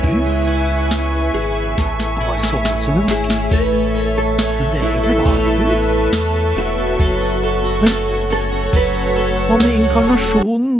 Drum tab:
RD |----------------|x-x-x-x-x-x-x-x-|x-x-x-x-x-x-x-x-|
HH |x-x-x-x-x-x-x-x-|----------------|----------------|
TB |----------------|----x-------x---|----x-------x---|
SD |----o---oo-oo-oo|----o-------o---|----o-------o---|
BD |o-------o-------|o-------o-------|o-------o-------|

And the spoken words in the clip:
Gud. Han bare så ut som menneske. Men det er egentlig bare Gud. Men hva med inkarnasjonen